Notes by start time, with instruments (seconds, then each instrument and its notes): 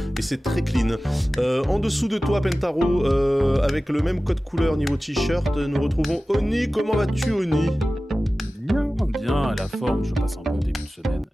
Already playing: analog synth bass G1, synth pluck C4 E4 G4 A4
0.17 finger snap
0.46 analog synth bass A1, synth pluck C4 E4 G4 C5
0.75 synth pluck C4 D4 F4 A4, kick
1.05 analog synth bass D2
1.20 kick
1.34 finger snap
1.64 analog synth bass D2, kick
2.22 analog synth bass C2, synth pluck C4 D4 F4 G4
2.52 finger snap
2.81 analog synth bass G1, synth pluck A#3 D4 F4 G4
3.11 kick
3.40 analog synth bass G1
3.56 kick
3.69 finger snap
3.99 analog synth bass G1, kick
4.28 kick
4.58 analog synth bass F1, synth pluck A#3 D4 F4 G4, kick
4.87 finger snap
5.16 analog synth bass G1, synth pluck A#3 D4 F4 G4
5.46 synth pluck C4 D4 F4 A4, clean electric guitar D4, kick
5.62 muted clean electric guitar stroke
5.75 analog synth bass D2, clean electric guitar D4
5.91 kick
6.04 finger snap, tambourine
6.34 analog synth bass D2, clean electric guitar C4, kick
6.79 clean electric guitar D4
6.93 analog synth bass C2, synth pluck C4 D4 F4 A4, muted clean electric guitar stroke
7.09 clean electric guitar A3
7.22 clean electric guitar C4, finger snap, tambourine
7.38 muted clean electric guitar stroke
7.52 analog synth bass D2, synth pluck C4 D4 F4 A4
7.67 clean electric guitar C4
7.81 clean electric guitar A3, synth pluck C4 E4 G4 A4, kick
7.97 muted clean electric guitar stroke
8.11 analog synth bass A1, clean electric guitar A3
8.26 kick
8.40 finger snap, tambourine
8.69 analog synth bass A1, clean electric guitar G3, kick
8.99 kick
9.14 clean electric guitar C4
9.28 analog synth bass G1, synth pluck C4 E4 G4 A4, muted clean electric guitar stroke, kick
9.44 clean electric guitar A3
9.58 finger snap, muted clean electric guitar stroke, tambourine
9.73 clean electric guitar A3
9.87 analog synth bass A1, synth pluck C4 E4 G4 A4, clean electric guitar C4
10.16 synth pluck C4 D4 F4 A4, clean electric guitar D4, kick
10.32 muted clean electric guitar stroke
10.46 analog synth bass D2, clean electric guitar D4
10.62 kick
10.75 finger snap, tambourine
11.05 analog synth bass D2, clean electric guitar C4, kick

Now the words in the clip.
et c'est très clean. Euh, en dessous de toi Pentaro euh, avec le même code couleur niveau t-shirt, nous retrouvons Oni. Comment vas-tu Oni? Bien, bien, à la forme. Je passe un bon début de semaine.